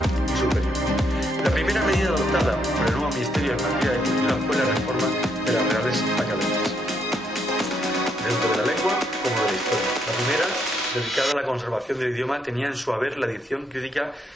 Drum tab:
HH |x-x-o-x-x-x-o-x-x-x-o-x-x-x-o-x-|x-x-o-x-x-x-o-x-x-x-o-x-x-x-o-x-|x-x-o-x-x-x-o-x-x-x-o-x-x-x-o-x-|x-x-o-x-x-x-o-x-x-x-o-x-x-x-o-x-|
SD |o-------o-------o-------o-------|o-------o-------o-------o-------|o---o---o---o---o---o---o---o---|o---o---o---o---o---o---o---o---|
BD |o-------o-------o-------o-------|o-------o-------o-------o-------|o-------o-------o-------o-------|o-------o-------o-------o-------|

HH |x-x-o-x-x-x-o-x-x-x-o-x-x-x-o-x-|x-x-o-x-x-x-o-x-x-x-o-x---------|
SD |o-o-o-o-o-o-o-o-o-o-o-o-o-o-o-o-|oooooooooooooooooooooooo----o-o-|
BD |o-------o-------o-------o-------|o-------o-------o---------------|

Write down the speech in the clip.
y superior. La primera medida adoptada por el nuevo Ministerio en materia de cultura fue la reforma de las Reales Academias, dentro de la lengua como de la historia. La primera, dedicada a la conservación del idioma, tenía en su haber la edición crítica